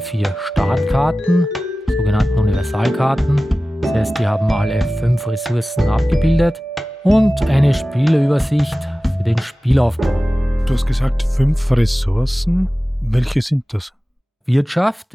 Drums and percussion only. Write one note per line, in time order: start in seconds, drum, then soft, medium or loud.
0.25 cajon slap medium
0.57 cajon bass medium
0.77 cajon bass medium
0.89 cajon slap soft
1.23 cajon slap soft
1.55 cajon slap medium
1.88 cajon slap soft
2.20 cajon bass medium
2.52 cajon slap soft
2.85 cajon slap loud
3.18 cajon bass medium
3.38 cajon bass medium
3.50 cajon slap soft
3.83 cajon bass medium
4.16 cajon slap loud
4.48 cajon slap soft
4.81 cajon bass loud
5.13 cajon slap soft
5.46 cajon slap loud
5.79 cajon bass medium
5.99 cajon bass medium
6.11 cajon slap soft
6.44 cajon slap soft
6.77 cajon slap medium
7.10 cajon slap soft
7.42 cajon bass medium
7.74 cajon slap soft
8.07 cajon slap medium
8.40 cajon bass medium
8.59 cajon bass medium
8.72 cajon bass medium
9.04 cajon bass medium
9.37 cajon slap medium
9.70 cajon slap soft
10.02 cajon bass medium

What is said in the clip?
vier Startkarten, die sogenannten Universalkarten. Das heißt, die haben alle fünf Ressourcen abgebildet. Und eine Spielerübersicht für den Spielaufbau. Du hast gesagt, fünf Ressourcen. Welche sind das? Wirtschaft